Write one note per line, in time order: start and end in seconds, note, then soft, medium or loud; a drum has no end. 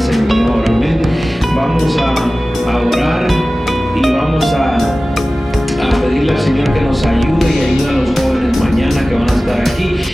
0.00 0.25 C#2 medium
0.00 1.38 C#3 medium
0.00 1.43 C#3 soft
0.00 7.37 G#3 medium
0.00 0.30 B3 medium
0.00 4.37 B3 medium
0.00 0.31 C#4 medium
0.00 1.38 D#4 medium
0.00 0.31 F4 medium
0.00 0.31 G#4 medium
0.00 0.27 A#4 loud
0.00 1.37 F5 medium
0.11 snare soft
0.29 1.00 G#1 medium
0.29 0.65 B3 medium
0.29 0.65 C#4 medium
0.29 0.65 F4 medium
0.29 0.65 G#4 medium
0.29 1.43 C#5 medium
0.47 high tom medium
0.66 1.02 B3 medium
0.66 1.03 C#4 medium
0.66 1.03 F4 medium
0.66 1.03 G#4 medium
0.66 mid tom medium
1.04 1.39 A#1 loud
1.04 1.40 B3 medium
1.04 1.40 C#4 medium
1.04 1.40 F4 medium
1.04 1.40 A#4 medium
1.04 floor tom medium
1.23 floor tom medium
1.41 2.50 B1 medium
1.41 2.50 B2 medium
1.41 1.77 B3 medium
1.41 1.77 D#4 medium
1.41 1.77 F#4 medium
1.41 4.39 F#4 medium
1.41 1.77 G#4 medium
1.41 1.97 B4 medium
1.41 kick medium
1.41 closed hi-hat medium
1.79 2.14 B3 medium
1.79 2.15 D#4 medium
1.79 2.15 F#4 medium
1.79 2.15 G#4 medium
1.79 closed hi-hat medium
1.98 2.93 B4 medium
2.16 2.52 B3 medium
2.16 2.52 D#4 medium
2.16 2.52 F#4 medium
2.16 2.52 G#4 medium
2.16 cross-stick loud
2.16 closed hi-hat medium
2.54 3.25 B1 loud
2.54 2.89 B3 medium
2.54 2.89 D#4 medium
2.54 2.90 F#4 medium
2.54 2.90 B4 medium
2.54 closed hi-hat medium
2.91 3.27 B3 medium
2.91 3.27 D#4 medium
2.91 3.27 F#4 medium
2.91 3.27 B4 loud
2.91 3.27 D#5 loud
2.91 closed hi-hat medium
3.28 3.64 D#2 medium
3.28 3.64 B3 medium
3.28 3.64 D#4 medium
3.28 3.64 F#4 medium
3.28 3.64 G#4 medium
3.28 3.67 B4 medium
3.28 kick medium
3.28 closed hi-hat medium
3.65 4.01 F#2 medium
3.65 4.02 B3 medium
3.65 4.02 D#4 medium
3.65 4.02 F#4 medium
3.65 4.03 B4 medium
3.65 4.02 B4 medium
3.65 cross-stick loud
3.65 closed hi-hat medium
4.03 4.38 B1 medium
4.03 4.39 B3 medium
4.03 4.40 D#4 medium
4.03 4.40 F#4 medium
4.03 4.40 G#4 medium
4.03 4.42 D#5 loud
4.03 closed hi-hat medium
4.40 5.49 C#2 medium
4.40 5.50 C#3 medium
4.40 4.76 G#3 medium
4.40 4.77 C#4 medium
4.40 7.39 C#4 medium
4.40 4.77 F4 medium
4.40 7.39 F4 medium
4.40 4.77 G#4 medium
4.40 6.63 F5 medium
4.40 closed hi-hat medium
4.78 5.14 G#3 medium
4.78 5.14 C#4 medium
4.78 5.14 F4 medium
4.78 5.14 G#4 medium
4.78 closed hi-hat medium
5.16 5.51 G#3 medium
5.16 5.52 C#4 medium
5.16 5.52 F4 medium
5.16 5.52 G#4 medium
5.16 cross-stick loud
5.16 closed hi-hat loud
5.53 6.25 C#2 medium
5.53 5.89 G#3 medium
5.53 5.89 C#4 medium
5.53 5.89 F4 medium
5.53 5.89 G#4 medium
5.53 kick medium
5.53 closed hi-hat medium
5.91 6.27 G#3 loud
5.91 6.27 C#4 medium
5.91 6.27 F4 medium
5.91 6.27 G#4 loud
5.91 kick medium
5.91 snare medium
6.28 6.99 G#1 medium
6.28 6.64 G#3 medium
6.28 6.64 C#4 medium
6.28 6.65 F4 medium
6.28 6.65 G#4 loud
6.28 high tom medium
6.47 high tom medium
6.66 7.02 G#3 medium
6.66 7.02 C#4 medium
6.66 7.02 F4 medium
6.66 7.02 G#4 loud
6.66 mid tom medium
7.03 7.38 B1 medium
7.03 7.39 G#3 medium
7.03 7.39 C#4 medium
7.03 7.39 F4 medium
7.03 7.40 G#4 medium
7.03 floor tom medium
7.22 floor tom medium
7.41 8.50 C#2 medium
7.41 7.91 F3 soft
7.41 7.91 G#3 soft
7.41 10.10 G#3 medium
7.41 7.91 C#4 medium
7.41 10.10 C#4 medium
7.41 10.10 F4 medium
7.41 kick medium
7.41 crash medium
7.41 tambourine soft
7.61 tambourine soft
7.79 closed hi-hat medium
7.79 tambourine soft
8.16 snare loud
8.16 closed hi-hat loud
8.16 tambourine medium
8.53 9.24 C#2 medium
8.53 8.87 F3 soft
8.53 8.88 G#3 soft
8.53 8.88 C#4 soft
8.53 closed hi-hat medium
8.53 tambourine medium
8.72 tambourine soft
8.91 closed hi-hat medium
8.91 tambourine soft
9.28 9.63 G#1 loud
9.28 kick medium
9.28 closed hi-hat medium
9.28 tambourine soft
9.48 tambourine soft
9.66 10.04 C#2 medium
9.66 snare loud
9.66 closed hi-hat medium
9.66 tambourine medium
10.03 10.10 B1 medium
10.03 snare soft
10.03 closed hi-hat medium
10.03 tambourine soft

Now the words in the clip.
Señor. Amén. Vamos a, a orar y vamos a a pedirle al Señor que nos ayude y ayude a los jóvenes mañana que van a estar aquí.